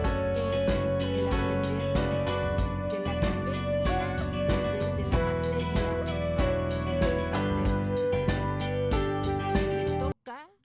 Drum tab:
HH |x-x-x-x-x-x-x-x-|x-x-x-x-x-x-x-x-|x-x-x-x-x-x-x-x-|x-x-x-x-x-x-x-x-|
SD |----o--o----o---|----o-------o---|----o-------o---|----o-------o---|
FT |---------------o|----------o----o|---------------o|----------o----o|
BD |o---o---o---o---|o---o---o---o---|o---o---o---o---|o---o---o---o---|